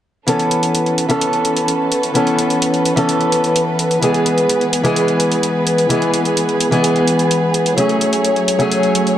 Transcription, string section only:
0.28 E3 C#4 A4 B4
4.03 B3 G#4
7.78 F#3 A3 C#5

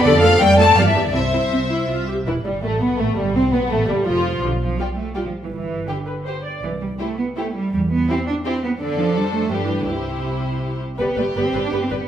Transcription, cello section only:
0.05 D3
0.23 F3
0.41 G3
0.58 A3
0.77 F3
0.86 E3
1.04 D3
1.14 C3
2.26 E3
2.45 G3
2.63 A3
2.81 B3
2.99 A3
3.17 G3
3.35 C4
3.53 B3
3.71 A3
3.89 G3
4.07 F3
4.43 D3
4.61 F3
4.78 G3
4.96 A3
5.14 G3
5.25 F3
5.43 E3
5.52 E3
5.89 D3
6.63 E3
6.81 G3
7.00 A3
7.18 B3
7.36 A3
7.54 G3
7.72 G3
7.91 B3
8.09 C4
8.27 D4
8.45 C4
8.63 B3
8.80 D3
8.99 F3
9.16 G3
9.34 A3
9.52 F3
9.63 E3
9.80 D3
9.88 C3
10.99 B3
11.17 A3
11.36 B3
11.46 C4
11.64 D4
11.71 B3
11.82 C4
12.00 B3

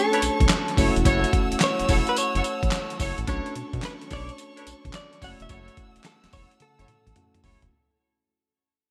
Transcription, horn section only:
0.12 D4 A4 B4 C#5
0.76 E4 F#4 A4 C#5
1.05 E4 F#4 A4 C#5
1.88 E4 F#4 A4 C#5
2.35 E4 F#4 A4 C#5
3.00 E4 F#4 A4 C#5
3.27 D4 A4 B4 C#5
4.11 D4 A4 B4 C#5
4.56 D4 A4 B4 C#5
5.21 E4 F#4 A4 C#5
5.49 E4 F#4 A4 C#5
6.32 E4 F#4 A4 C#5
6.78 E4 F#4 A4 C#5
7.44 E4 F#4 A4 C#5

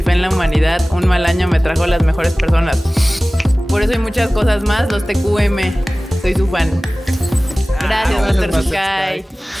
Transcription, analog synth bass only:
0.31 E2
0.43 E1
0.79 D2
0.91 E2
1.27 E2
1.40 E2
1.76 E2
1.88 E1
2.24 E2
2.36 E1
2.73 D2
2.85 E2
3.21 E2
3.33 E2
3.69 F2
3.82 F1
4.18 F2
4.30 F1
4.66 C2
4.78 F2
5.15 F2
5.27 F2
5.63 F2
5.75 F1
6.11 F2
6.24 F1
6.60 C2
6.72 F2
7.08 F2
7.20 F2
7.56 C2
7.69 G1
8.05 C2
8.17 G1
8.53 A#1
8.65 C2

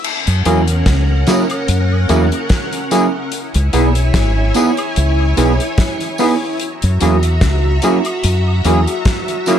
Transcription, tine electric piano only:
0.46 A#3 C#4 E4 G#4
1.27 A#3 C#4 E4 G#4
2.09 A#3 C#4 E4 G#4
2.33 E4 G#4
2.91 A#3 C#4 E4 G#4
3.73 B3 D#4 E4 G#4
4.56 B3 D#4 E4 G#4
4.79 E4 G#4
5.37 B3 D#4 E4 G#4
6.19 B3 D#4 E4 G#4
6.43 E4 G#4
7.02 A#3 C#4 E4 G#4
7.83 A#3 C#4 E4 G#4
8.65 A#3 C#4 E4 G#4
8.89 E4 G#4
9.48 A#3 C#4 E4 G#4

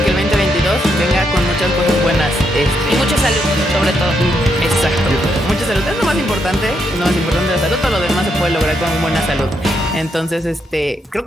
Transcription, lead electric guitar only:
0.08 D5
0.60 A4
0.85 C5
1.10 D5
1.63 C5
2.16 A#4
2.42 A#4
2.68 A#4
3.06 A4
3.19 D5
3.70 F5
3.96 D5
4.10 C5
4.21 A#4
4.73 A#4
5.26 D5
5.68 C5
5.76 C5
6.29 A#4
6.79 A#4
7.32 D5
7.84 F5
8.09 F5
8.36 F5
9.66 A#5

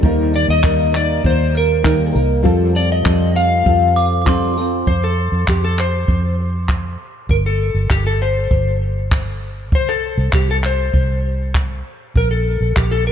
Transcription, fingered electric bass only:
0.03 D#2
0.49 D#2
1.24 D#2
2.15 C2
2.45 F2
3.06 F2
3.66 F2
4.87 F2
5.32 F2
5.48 F2
6.08 F2
7.29 G1
7.74 G1
7.90 G1
8.51 G1
9.72 C2
10.18 C2
10.33 C2
10.94 C2
12.16 A#1
12.61 A#1
12.77 A#1

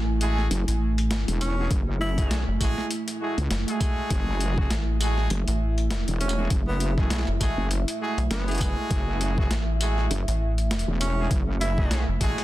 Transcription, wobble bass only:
0.51 F#1
1.28 E1
1.71 F#1
3.38 C#2
4.11 F#1
5.30 F#1
6.08 E1
6.50 F#1
7.58 F#1
8.30 F#1
8.90 F#1
10.11 F#1
10.88 E1
11.31 F#1

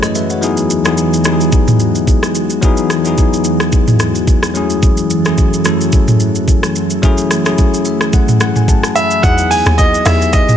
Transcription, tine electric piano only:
Already playing: F#3 A3 C#4 E4 G#4 B4 C#5
0.03 A4 D#5
0.15 B4 E5
0.30 C#5 F#5
0.41 F#3 B3 D#4 E4 G#4
0.84 F#3 B3 D#4 E4 G#4
1.24 F#3 B3 D#4 E4 G4
1.33 G#4
2.62 F#3 B3 D#4 E4 G#4
3.04 F#3 B3 D#4 E4 G#4
4.54 F#3 A3 C#4 E4 G#4
5.25 F#3 A3 C#4 E4 G#4
5.65 F#3 A3 C#4 E4 A4
7.02 F#3 A3 C#4 E4 G#4
7.45 F#3 A3 C#4 E4 G#4
7.86 E5
8.13 F#5
8.41 F#5
8.56 G#5
8.69 A5
8.96 B5
9.22 F#3 B3 D#4 E4 G#4
10.05 F#3 B3 D#4 E4 G4
10.14 G#4

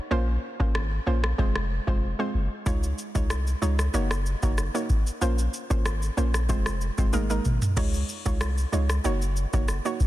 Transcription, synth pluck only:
0.11 A#3 C#4 F4 C5
0.60 A#3 C#4 F4 C5
1.06 A#3 C#4 F4 C5
1.38 G#3 C4 F4 C5
1.87 G#3 C4 F4 C5
2.19 G#3 C4 F4 C5
2.66 G#3 D#4 F4 C#5
3.15 G#3 D#4 F4 C#5
3.62 G#3 D#4 F4 C#5
3.94 A#3 D#4 F#4 C#5
4.43 A#3 D#4 F#4 C#5
4.74 A#3 D#4 F#4 C#5
5.21 A#3 C#4 F4 C5
5.70 A#3 C#4 F4 C5
6.17 A#3 C#4 F4 C5
6.49 G#3 C4 F4 C5
6.98 G#3 C4 F4 C5
7.13 G#3 A#3 D#4 A#4
7.30 G#3 A#3 D#4 A#4
7.77 G#3 D#4 F4 C#5
8.26 G#3 D#4 F4 C#5
8.72 G#3 D#4 F4 C#5
9.04 A#3 D#4 F#4 C#5
9.53 A#3 D#4 F#4 C#5
9.85 A#3 D#4 F#4 C#5

